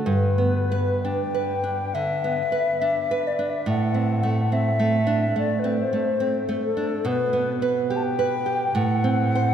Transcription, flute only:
0.05 1.03 B4 medium
1.03 1.96 G5 medium
1.94 3.29 E5 medium
3.27 3.51 D5 medium
3.50 3.69 E5 medium
3.69 4.54 F#5 medium
4.53 5.37 E5 medium
5.38 5.61 D5 medium
5.59 5.79 B4 medium
5.80 6.36 C5 medium
6.65 7.08 A4 medium
7.07 7.63 B4 medium
7.90 7.98 G5 medium
7.96 8.05 A5 medium
8.03 8.77 G5 loud
8.76 9.54 F#5 loud

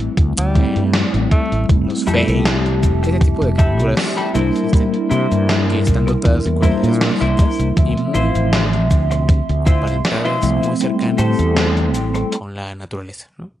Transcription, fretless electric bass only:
0.17 0.32 D2 medium
0.38 0.64 D2 medium
0.76 1.02 G2 medium
1.14 1.26 A1 medium
1.52 1.64 A1 medium
1.69 1.84 F1 medium
2.07 2.22 F2 medium
2.28 2.85 C2 loud
2.83 3.32 F1 medium
3.42 3.80 F1 loud
3.80 3.92 C2 medium
4.35 4.50 C2 medium
5.11 5.26 C3 medium
5.31 5.88 G2 loud
5.87 6.15 C2 medium
6.25 6.39 E2 medium
6.45 6.71 E2 medium
6.83 7.09 A#2 medium
7.21 7.34 C2 medium
7.59 7.72 C2 medium
7.77 7.91 D2 loud
8.15 8.29 A1 medium
8.35 8.91 A1 loud
8.91 9.40 D2 medium
9.49 9.87 D2 loud
9.87 10.00 C2 medium
10.43 10.57 C2 medium
11.19 11.33 A2 medium
11.39 11.95 E2 loud
11.95 12.22 A1 medium

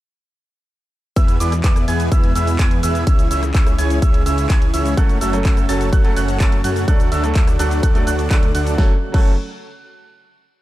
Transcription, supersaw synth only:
1.16 1.37 B3 loud
1.16 1.37 E4 medium
1.16 1.37 G#4 medium
1.16 1.37 B4 medium
1.16 1.37 E5 loud
1.40 1.53 B3 medium
1.40 1.53 E4 medium
1.40 1.53 G#4 medium
1.40 1.53 B4 medium
1.40 1.53 D5 medium
1.64 1.85 B3 medium
1.64 1.85 E4 medium
1.64 1.85 G#4 medium
1.64 1.85 B4 medium
1.64 1.85 D5 medium
1.88 2.09 B3 medium
1.88 2.09 E4 medium
1.88 2.09 G#4 medium
1.88 2.09 B4 medium
1.88 2.09 G#5 medium
2.12 2.33 B3 medium
2.12 2.33 E4 medium
2.12 2.33 G#4 medium
2.12 2.33 B4 medium
2.12 2.33 E5 loud
2.36 2.57 B3 medium
2.36 2.57 E4 medium
2.36 2.57 G#4 medium
2.36 2.56 B4 medium
2.36 2.57 E5 loud
2.59 2.80 B3 medium
2.59 2.80 E4 medium
2.59 2.80 G#4 medium
2.59 2.80 B4 medium
2.59 2.80 G#5 loud
2.83 3.04 B3 medium
2.83 3.04 E4 medium
2.83 3.04 G#4 medium
2.83 3.04 B4 medium
2.83 3.04 E5 medium
3.07 3.28 C#4 loud
3.07 3.28 E4 medium
3.07 3.28 G#4 medium
3.07 3.28 C#5 medium
3.07 3.28 E5 loud
3.31 3.43 C#4 medium
3.31 3.43 E4 medium
3.31 3.43 G#4 medium
3.31 3.43 C#5 medium
3.31 3.43 E5 medium
3.55 3.76 C#4 medium
3.55 3.76 E4 medium
3.55 3.76 G#4 medium
3.55 3.76 C#5 medium
3.55 3.76 E5 medium
3.78 3.99 C#4 medium
3.78 3.99 E4 medium
3.78 3.99 G#4 medium
3.78 3.99 C#5 medium
3.78 3.99 G#5 medium
4.02 4.23 C#4 medium
4.02 4.23 E4 medium
4.02 4.23 G#4 medium
4.02 4.23 C#5 medium
4.02 4.23 E5 loud
4.26 4.47 C#4 medium
4.26 4.47 E4 medium
4.26 4.47 G#4 medium
4.26 4.47 C#5 medium
4.26 4.47 E5 loud
4.50 4.71 C#4 medium
4.50 4.71 E4 medium
4.50 4.71 G#4 medium
4.50 4.71 C#5 medium
4.50 4.71 G#5 loud
4.74 4.95 C#4 medium
4.74 4.95 E4 medium
4.74 4.95 G#4 medium
4.74 4.95 C#5 medium
4.74 4.95 E5 medium
4.97 5.18 C#4 loud
4.97 5.18 F#4 loud
4.97 5.18 A4 medium
4.97 5.18 C#5 medium
4.97 5.18 F#5 loud
5.21 5.34 C#4 medium
5.21 5.34 F#4 medium
5.21 5.34 A4 medium
5.21 5.34 C#5 medium
5.21 5.34 E5 medium
5.45 5.66 C#4 medium
5.45 5.66 F#4 medium
5.45 5.66 A4 medium
5.45 5.66 C#5 medium
5.45 5.66 E5 medium
5.69 5.90 C#4 medium
5.69 5.90 F#4 medium
5.69 5.90 A4 medium
5.69 5.90 C#5 medium
5.69 5.90 A5 medium
5.93 6.14 C#4 medium
5.93 6.14 F#4 medium
5.93 6.14 A4 medium
5.93 6.14 C#5 medium
5.93 6.14 F#5 loud
6.17 6.38 C#4 medium
6.17 6.38 F#4 medium
6.17 6.37 A4 medium
6.17 6.38 C#5 medium
6.17 6.38 F#5 loud
6.40 6.61 C#4 medium
6.40 6.61 F#4 medium
6.40 6.61 A4 medium
6.40 6.61 C#5 medium
6.40 6.61 A5 loud
6.64 6.85 C#4 medium
6.64 6.85 F#4 medium
6.64 6.85 A4 medium
6.64 6.85 C#5 medium
6.64 6.85 F#5 medium
6.88 7.09 D4 loud
6.88 7.09 F#4 medium
6.88 7.09 A4 medium
6.88 7.09 D5 medium
6.88 7.09 F#5 loud
7.12 7.24 D4 medium
7.12 7.24 F#4 medium
7.12 7.24 A4 medium
7.12 7.24 D5 medium
7.12 7.24 E5 loud
7.36 7.57 D4 medium
7.36 7.57 F#4 medium
7.36 7.57 A4 medium
7.36 7.57 D5 medium
7.36 7.57 E5 medium
7.59 7.80 D4 medium
7.59 7.80 F#4 medium
7.59 7.80 A4 medium
7.59 7.80 D5 medium
7.59 7.80 F#5 medium
7.83 8.04 D4 medium
7.83 8.04 F#4 medium
7.83 8.04 A4 medium
7.83 8.04 D5 medium
7.83 8.04 F#5 loud
8.07 8.28 D4 medium
8.07 8.28 F#4 medium
8.07 8.28 A4 medium
8.07 8.28 D5 medium
8.07 8.28 F#5 loud
8.31 8.52 D4 medium
8.31 8.52 F#4 medium
8.31 8.52 A4 medium
8.31 8.52 D5 medium
8.31 8.52 F#5 loud
8.55 8.76 D4 medium
8.55 8.76 F#4 medium
8.55 8.76 A4 medium
8.55 8.76 D5 medium
8.55 8.76 F#5 medium
8.78 8.92 C#4 medium
8.78 8.92 F#4 medium
8.78 8.92 A4 medium
8.78 8.92 C#5 medium
8.78 8.92 F#5 medium
9.14 9.32 C#4 medium
9.14 9.32 F#4 medium
9.14 9.32 A4 medium
9.14 9.32 C#5 medium
9.14 9.32 F#5 loud

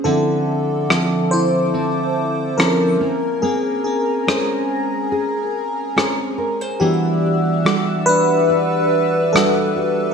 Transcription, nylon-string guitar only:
0.00 0.14 C#4 medium
0.00 0.14 G#4 medium
0.00 0.90 C5 medium
0.05 3.10 D3 medium
0.89 2.58 F3 medium
0.89 1.73 C4 medium
0.89 2.58 E4 medium
1.74 2.58 C4 medium
2.58 3.00 F3 medium
2.58 3.46 C4 medium
2.58 3.10 E4 medium
3.01 3.42 A#3 medium
3.43 6.81 A#3 medium
4.27 5.95 C#4 medium
4.27 5.11 G#4 medium
4.27 5.96 C5 medium
5.12 5.96 G#4 medium
5.96 6.90 C#4 medium
5.96 6.90 G#4 medium
5.96 6.38 C5 medium
6.38 6.61 A#4 medium
6.61 6.90 C5 medium
6.80 10.13 E3 medium
7.65 9.32 G3 medium
7.65 8.48 D4 medium
7.65 9.34 F#4 medium
8.50 9.33 D4 medium
9.34 10.13 G3 medium
9.34 10.13 D4 medium
9.34 9.76 F#4 medium
9.76 10.13 F#4 medium

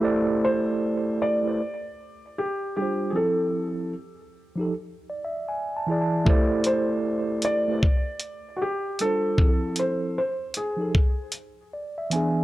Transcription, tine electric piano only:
0.00 1.07 A3 loud
0.00 1.07 E4 medium
0.00 1.08 G4 medium
0.00 1.08 A4 medium
0.00 1.09 C5 medium
0.04 1.09 D5 loud
1.43 1.58 A3 medium
1.43 1.59 E4 medium
1.43 1.60 G4 medium
1.43 1.60 B4 medium
1.47 1.61 C5 medium
1.47 1.61 D5 medium
2.77 3.15 G3 medium
2.77 3.16 D4 medium
2.77 3.17 F4 medium
2.82 3.18 C5 medium
3.12 3.80 F3 medium
3.12 3.81 C4 medium
3.12 3.82 E4 medium
3.17 3.83 A4 medium
4.56 4.71 F3 medium
4.56 4.72 D#4 medium
4.56 4.72 G4 medium
4.61 4.73 A4 medium
5.10 5.22 D5 medium
5.25 5.48 E5 medium
5.49 5.73 G#5 medium
5.77 6.00 A5 medium
5.87 6.19 E3 medium
5.87 6.20 E4 medium
5.87 6.21 G#4 medium
5.92 6.21 D5 medium
6.01 6.25 A5 medium
6.25 7.31 A3 loud
6.25 7.31 E4 loud
6.25 7.32 G4 medium
6.25 7.32 A4 medium
6.25 7.33 C5 loud
6.30 7.33 D5 loud
7.68 7.83 A3 medium
7.68 7.83 E4 medium
7.68 7.84 G4 medium
7.68 7.84 B4 medium
7.72 7.85 C5 medium
7.72 7.85 D5 medium
9.00 9.39 G3 medium
9.00 9.40 D4 medium
9.00 9.41 F4 medium
9.05 9.42 C5 medium
9.37 10.04 F3 medium
9.37 10.05 C4 medium
9.37 10.06 E4 medium
9.42 9.49 G#4 medium
9.49 10.10 A4 medium
10.76 10.93 F3 medium
10.76 10.93 D#4 medium
10.76 10.94 G4 medium
10.81 10.95 A4 medium
11.73 11.96 D5 medium
11.98 12.11 E5 medium
12.10 12.42 E3 medium
12.10 12.43 B3 medium
12.10 12.44 D4 medium
12.10 12.44 G#5 medium
12.15 12.44 G#4 medium

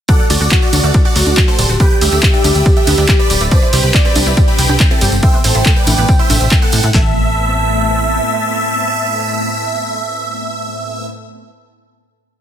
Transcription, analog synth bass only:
0.30 0.37 D2 loud
0.41 0.48 D2 medium
0.73 0.80 D2 medium
0.84 0.90 D2 medium
1.16 1.23 D2 loud
1.26 1.33 D2 medium
1.59 1.65 D1 loud
1.69 1.76 D1 medium
2.01 2.08 D2 loud
2.12 2.19 D2 medium
2.44 2.51 D2 loud
2.55 2.62 D2 medium
2.87 2.94 D2 loud
2.98 3.05 D2 medium
3.30 3.37 D1 loud
3.41 3.48 D1 medium
3.73 3.80 C2 loud
3.84 3.90 C2 medium
4.16 4.23 C2 medium
4.26 4.33 C2 medium
4.59 4.65 C2 loud
4.69 4.76 C2 medium
5.01 5.08 G1 loud
5.12 5.19 G1 medium
5.44 5.51 A1 loud
5.55 5.62 A1 medium
5.87 5.94 A1 loud
5.98 6.05 A1 medium
6.30 6.37 A1 loud
6.41 6.48 A1 medium
6.73 6.80 A2 loud
6.84 6.90 A2 medium
6.94 8.19 A1 loud

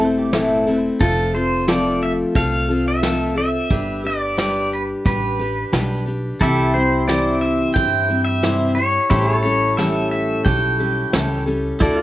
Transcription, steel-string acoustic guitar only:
0.00 0.32 A3 soft
0.00 0.32 C4 soft
0.00 0.33 E4 medium
0.00 0.33 A4 medium
0.33 0.67 A2 medium
0.33 0.67 E3 medium
0.33 0.67 A3 medium
0.33 0.67 C4 medium
0.33 0.66 E4 medium
0.33 0.66 A4 medium
0.67 0.99 A3 soft
0.67 1.00 C4 soft
0.67 1.01 E4 soft
0.67 1.00 A4 soft
1.00 1.34 F3 medium
1.00 1.34 A3 medium
1.00 1.34 C4 medium
1.00 1.33 F4 medium
1.00 1.32 A4 medium
1.34 1.67 C4 soft
1.34 1.68 F4 soft
1.34 1.68 A4 medium
1.68 2.36 F3 medium
1.68 2.34 A3 medium
1.68 2.34 C4 medium
1.68 2.35 F4 medium
1.68 2.36 A4 medium
2.35 2.69 A3 medium
2.35 2.69 C4 medium
2.35 2.69 F4 medium
2.35 2.68 A4 medium
2.69 3.02 C4 soft
2.69 3.03 F4 soft
2.69 3.03 A4 soft
3.03 3.37 F3 medium
3.03 3.37 A3 medium
3.03 3.37 C4 medium
3.03 3.36 F4 medium
3.03 3.35 A4 medium
3.36 3.70 C4 soft
3.36 3.71 F4 soft
3.36 3.70 A4 soft
3.70 4.04 G3 medium
3.70 4.04 D4 medium
3.70 4.03 G4 medium
3.70 4.02 B4 medium
4.04 4.37 D4 soft
4.04 4.37 G4 soft
4.04 4.37 B4 medium
4.37 5.04 G3 medium
4.37 5.04 D4 medium
4.37 5.06 G4 medium
4.37 5.06 B4 medium
5.05 5.39 G3 medium
5.05 5.39 D4 medium
5.05 5.39 G4 medium
5.05 5.38 B4 medium
5.39 5.72 D4 soft
5.39 5.72 G4 soft
5.39 5.72 B4 medium
5.72 6.07 G3 medium
5.72 6.07 D4 medium
5.72 6.06 G4 medium
5.72 6.05 B4 medium
6.06 6.41 D4 soft
6.06 6.41 G4 soft
6.06 6.40 B4 medium
6.40 6.74 C3 medium
6.40 6.74 E3 medium
6.40 6.75 G3 medium
6.40 6.74 C4 medium
6.40 6.74 E4 medium
6.40 6.73 C5 medium
6.74 7.07 G3 soft
6.74 7.07 C4 soft
6.74 7.08 E4 medium
6.74 7.08 C5 medium
7.08 7.76 C3 medium
7.08 8.43 E3 medium
7.08 7.74 G3 medium
7.08 7.74 C4 medium
7.08 7.76 E4 medium
7.08 7.76 C5 medium
7.75 8.09 G3 medium
7.75 8.09 C4 medium
7.75 8.08 E4 medium
7.75 8.07 C5 medium
8.09 8.42 G3 soft
8.09 8.42 C4 soft
8.09 8.43 E4 soft
8.09 8.43 C5 soft
8.43 8.77 C3 medium
8.43 8.77 E3 medium
8.43 8.77 G3 medium
8.43 8.77 C4 medium
8.43 8.76 E4 medium
8.43 8.77 C5 medium
8.77 9.09 G3 soft
8.77 9.11 E4 soft
9.10 9.44 A2 medium
9.10 9.44 E3 medium
9.10 9.45 G3 medium
9.10 9.44 C#4 medium
9.10 9.43 G4 medium
9.10 9.43 A4 medium
9.44 9.78 G3 soft
9.44 9.77 C#4 soft
9.44 9.78 G4 soft
9.44 9.78 A4 medium
9.78 10.46 A2 medium
9.78 10.46 E3 medium
9.78 10.44 G3 medium
9.78 10.45 C#4 medium
9.78 10.45 G4 medium
9.78 10.47 A4 medium
10.45 10.79 G3 medium
10.45 10.79 C#4 medium
10.45 10.78 G4 medium
10.45 10.77 A4 medium
10.79 11.12 G3 soft
10.79 11.12 C#4 soft
10.79 11.12 G4 soft
10.79 11.13 A4 soft
11.13 11.47 A2 medium
11.13 11.47 E3 medium
11.13 11.46 G3 medium
11.13 11.46 C#4 medium
11.13 11.45 G4 medium
11.13 11.45 A4 medium
11.46 11.80 G3 soft
11.46 11.80 C#4 medium
11.46 11.81 G4 soft
11.46 11.80 A4 soft
11.80 12.02 D3 medium
11.80 12.02 A3 medium
11.80 12.02 D4 medium
11.80 12.02 F#4 medium
11.80 12.02 A4 medium

